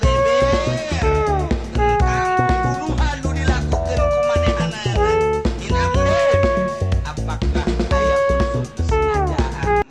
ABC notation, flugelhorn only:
X:1
M:4/4
L:1/8
Q:1/4=122
K:Bdor
V:1 name="Flugelhorn"
c3 z A2 z G | F4 z4 | d3 z A2 z B | c4 z4 |
c3 z A2 z G |]